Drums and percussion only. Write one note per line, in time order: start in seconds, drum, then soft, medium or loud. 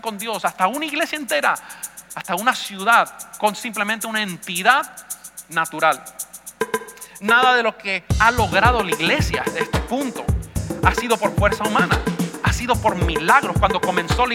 0.06 shaker medium
0.20 shaker loud
0.34 shaker medium
0.47 shaker medium
0.61 shaker soft
0.74 shaker medium
0.88 shaker medium
1.01 shaker medium
1.15 shaker soft
1.29 shaker medium
1.43 shaker medium
1.56 shaker medium
1.70 shaker soft
1.83 shaker loud
1.97 shaker soft
2.11 shaker medium
2.25 shaker medium
2.38 shaker loud
2.52 shaker medium
2.65 shaker medium
2.79 shaker medium
2.92 shaker medium
3.06 shaker soft
3.19 shaker medium
3.34 shaker medium
3.47 shaker medium
3.61 shaker medium
3.74 shaker medium
3.88 shaker medium
4.01 shaker loud
4.16 shaker soft
4.29 shaker medium
4.43 shaker medium
4.56 shaker loud
4.70 shaker medium
4.83 shaker medium
4.97 shaker medium
5.10 shaker medium
5.24 shaker soft
5.38 shaker medium
5.52 shaker medium
5.65 shaker medium
5.79 shaker medium
5.92 shaker medium
6.06 shaker soft
6.20 shaker loud
6.34 shaker medium
6.47 shaker medium
6.61 cross-stick medium
6.61 shaker medium
6.74 cross-stick loud
6.74 shaker loud
6.88 shaker medium
7.01 shaker medium
7.16 shaker medium
7.29 cross-stick medium
7.29 shaker medium
7.43 cross-stick medium
7.43 shaker medium
8.10 kick loud
8.10 crash loud
8.10 low conga medium
8.10 shaker medium
8.24 shaker medium
8.38 open hi-hat medium
8.38 low conga medium
8.38 shaker loud
8.52 low bongo medium
8.52 shaker medium
8.65 kick medium
8.65 high bongo medium
8.65 shaker medium
8.79 cross-stick medium
8.79 shaker medium
8.92 cross-stick loud
8.92 open hi-hat medium
8.92 shaker loud
9.06 low bongo medium
9.06 shaker medium
9.19 kick loud
9.19 low conga medium
9.19 shaker medium
9.34 cross-stick loud
9.34 shaker medium
9.47 cross-stick medium
9.47 open hi-hat medium
9.47 low bongo medium
9.47 shaker loud
9.61 cross-stick loud
9.61 shaker medium
9.74 kick loud
9.74 clap loud
9.74 high bongo medium
9.74 shaker medium
9.88 shaker medium
10.01 open hi-hat medium
10.01 high bongo medium
10.01 shaker loud
10.15 high bongo medium
10.15 shaker medium
10.28 kick loud
10.28 low conga medium
10.28 shaker medium
10.43 shaker medium
10.56 open hi-hat medium
10.56 low conga medium
10.56 shaker loud
10.70 low bongo medium
10.70 shaker medium
10.83 kick medium
10.83 high bongo medium
10.83 shaker medium
10.97 cross-stick loud
10.97 shaker medium
11.10 open hi-hat medium
11.10 shaker loud
11.25 low bongo medium
11.25 shaker medium
11.38 kick loud
11.38 low conga medium
11.38 shaker medium
11.52 cross-stick loud
11.52 shaker medium
11.65 cross-stick medium
11.65 open hi-hat medium
11.65 low bongo medium
11.65 shaker loud
11.79 cross-stick loud
11.79 snare medium
11.79 shaker medium
11.92 kick loud
11.92 clap loud
11.92 high bongo medium
11.92 shaker medium
12.06 cross-stick medium
12.06 snare medium
12.06 shaker medium
12.19 snare medium
12.19 open hi-hat medium
12.19 high bongo medium
12.19 shaker medium
12.34 high bongo medium
12.34 shaker medium
12.47 kick loud
12.47 low conga medium
12.47 shaker medium
12.61 shaker medium
12.74 open hi-hat medium
12.74 low conga medium
12.74 shaker loud
12.88 low bongo medium
12.88 shaker medium
13.01 kick medium
13.01 high bongo medium
13.01 shaker medium
13.16 cross-stick loud
13.16 shaker medium
13.28 cross-stick loud
13.28 open hi-hat medium
13.28 shaker loud
13.43 low bongo medium
13.43 shaker medium
13.56 kick loud
13.56 low conga medium
13.56 shaker medium
13.70 cross-stick loud
13.70 shaker medium
13.83 cross-stick loud
13.83 open hi-hat medium
13.83 low bongo medium
13.83 shaker loud
13.97 cross-stick loud
13.97 shaker medium
14.10 kick loud
14.10 clap loud
14.10 high bongo medium
14.10 shaker medium
14.25 shaker medium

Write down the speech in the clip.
con Dios, hasta una iglesia entera, hasta una ciudad, con simplemente una entidad natural. Nada de lo que ha logrado la iglesia hasta este punto ha sido por fuerza humana ha sido por milagros. Cuando comenzó la